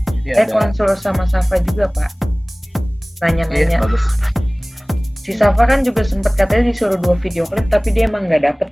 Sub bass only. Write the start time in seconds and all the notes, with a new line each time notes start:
0.07 A1
1.15 A1
1.56 A1
1.95 A1
2.22 A1
3.29 E1
3.56 A1
4.36 A1
5.43 A1
5.70 E1
5.97 E1
6.23 G1
6.50 A1
7.57 E1
7.84 A1